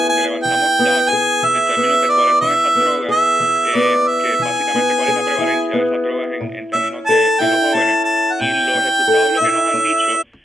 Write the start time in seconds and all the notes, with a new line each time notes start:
Already playing: B3 E4 G#4
0.09 G#5
0.43 E3 G5
0.79 B3
1.10 G#4 G#5
1.43 E3 E4 E5
1.77 B3
2.09 D5
2.41 E3 E5
2.75 B3
3.08 G#4 E5
3.40 E3 E4
3.75 B3 D5
4.08 E5
4.39 E3
4.44 G#5
4.75 B3
5.08 G#4
5.38 E3 E4
5.73 B3
6.41 A2
6.73 C#4 E5
7.06 A4 A5
7.40 A2 E4 G5
7.74 C#4 A5
8.04 A5
8.33 F#5
8.41 A2 G5
8.75 C#4
9.08 A4
9.39 A2 E4 E5
9.74 C#4